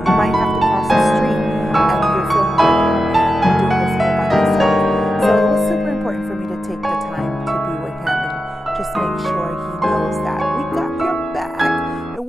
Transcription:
Already playing: D#1 D#2 A#3 D#4 A#4 D5 F5
0.06 F#1 F#2 F#3 A3 D#4 F#5 A5 C#6
0.34 B5
0.61 A5
0.90 G#1 G#2 F#3 A3 D#4 C5 D#5 G#5
1.69 C#1
1.74 C#2 E3 G#3 E4 G#5 C#6 E6
2.02 D#6
2.30 C#6
2.58 E1 E2 E3 G#3 G#4 E5 G#5 B5
3.14 A5
3.42 F#1 F#2 C#3 A3 F#4 G#5
3.70 F#5
4.00 E5
4.30 G1 G2 D#3 A#3 D#4 G4 A#4 D#5
4.60 G4 A#4 C#5
5.19 G#2 D#3 G#3 C5
5.24 D#4 G#4
6.83 C#5 G#5 C#6
7.17 C#2 C#3 G#3 E4
7.47 E5 C#6 E6
8.07 F#5 F#6
8.66 E5 E6
8.95 D#2 F#3 G#3 G#4 D#5 C6 D#6
9.25 C#5 C#6
9.82 D#2 F#3 G#3 G#4 C5 G#5 C6
10.40 C#5 G#5 C#6
10.71 E2 E3 C#4 G#4
11.00 E5 C#6 E6
11.59 E2 E3 C#4 G#4 G#5 E6 G#6

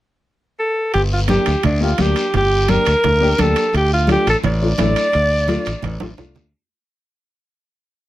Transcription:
0.59 A4
0.94 G1 G4, high conga, high timbale, long guiro
1.13 F4
1.28 A#3 D4 G4, high conga, high timbale, short guiro
1.46 D2, high timbale, short guiro
1.63 D2 D4, high conga, low conga, high timbale, long guiro
1.80 A#3 D4 F4 G4
1.98 D2 A#3 D4 G4, high conga, high timbale, short guiro
2.16 high timbale, short guiro
2.34 G1 G4, high conga, low conga, high timbale, long guiro
2.68 A#3 D4 G4 A#4, high conga, high timbale, short guiro
2.85 D2, high timbale, short guiro
3.03 D2, high conga, low conga, high timbale, long guiro
3.21 A#3 D4 G4
3.38 D2 A#3 D4 G4 A4, high conga, high timbale, short guiro
3.56 high timbale, short guiro
3.73 D2 G4, high conga, high timbale, long guiro
3.93 F4
4.07 A3 D4 F4, high conga, high timbale, short guiro
4.11 G4
4.27 A1 A4, high timbale, short guiro
4.43 A1 D5, high conga, low conga, high timbale, long guiro
4.62 A3 D4 F4
4.78 A1 A3 D4 E4, high conga, high timbale, low timbale, short guiro
4.96 high timbale, short guiro
5.13 D2, high conga, high timbale, long guiro
5.48 A3 D4 F4, high conga, high timbale, short guiro
5.65 A1, high timbale, short guiro
5.82 A1, high conga, low conga, high timbale, long guiro
6.00 A1 A3 D4 F4, high conga, high timbale
6.17 A3 D4 F4, low conga, high timbale, short guiro
6.35 D2, low conga, low timbale, short guiro

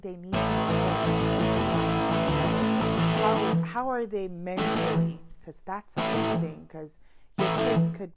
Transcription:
0.33 A1 A2 E3 A3
0.69 A1 A2 E3 A3
0.87 A2 E3 A3
1.04 A1 A2 E3 A3
1.21 A1
1.39 A1 A2 E3 A3
1.57 E1 A2 E3 A3
1.74 A1 A2 E3 A3
2.09 A1 A2 E3 A3
2.27 D2 A2 E3 A3
2.44 A1 A2 E3 A3
2.62 A2
2.80 A1 A2 E3 A3
2.97 A1 A2 E3 A3
3.15 A2 E3 A3
3.34 A2 E3 A3
4.57 A2 E3 A3
4.75 A2 E3 A3
5.98 A2 E3 A3
6.15 A2 E3 A3
7.39 A2 E3 A3
7.57 A2 E3 A3

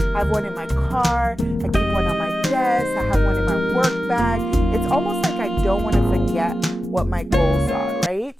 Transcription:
Already playing: E3 G#3 A#3 C4 E4 G4 A#4
0.00 snare, shaker
0.20 D2, shaker
0.34 closed hi-hat, shaker
0.56 shaker
0.69 C2, closed hi-hat, shaker
0.90 A#1, high conga, shaker
1.03 C2, snare, closed hi-hat, shaker
1.24 high conga, shaker
1.39 D#1 E3 G#3 A#3 C4 A#4, closed hi-hat, low conga, shaker
1.60 E1, shaker
1.73 F1 F3 G#3 C4 D#4 G4 D#5, kick, closed hi-hat, shaker
1.95 shaker
2.08 low conga, shaker
2.29 shaker
2.43 D#4 C5, snare, closed hi-hat, shaker
2.64 shaker
2.78 low conga, shaker
2.99 G#1, shaker
3.13 G1 D#4 A#4, kick, closed hi-hat, shaker
3.34 shaker
3.48 F3 G#3 C4 D#4 G4, closed hi-hat, shaker
3.69 high conga, shaker
3.83 snare, closed hi-hat, shaker
4.03 high conga, shaker
4.18 F1 A#3 F4, closed hi-hat, low conga, shaker
4.39 shaker
4.52 D#2 A#3 C#4 D#4 F4, kick, closed hi-hat, shaker
4.61 F#3
4.74 shaker
4.88 low conga, shaker
5.09 shaker
5.23 snare, closed hi-hat, shaker
5.44 shaker
5.57 kick, low conga, shaker
5.79 F2, shaker
5.92 G#1 F#3 A#3 C4 F4 G#4, kick, closed hi-hat, shaker
6.14 shaker
6.28 closed hi-hat, shaker
6.49 high conga, shaker
6.62 snare, closed hi-hat, shaker
6.83 high conga, shaker
6.97 F1, closed hi-hat, low conga, shaker
7.18 shaker
7.31 C#2 G#3 A#3 C#4 F4 A#4 C#5, kick, closed hi-hat, shaker
7.53 shaker
7.67 F4 C#5, low conga, shaker
7.89 shaker
8.02 F4, snare, shaker

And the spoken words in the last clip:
I have one in my car. I keep one on my desk. I have one in my work bag. It's almost like I don't want to forget what my goals are, right?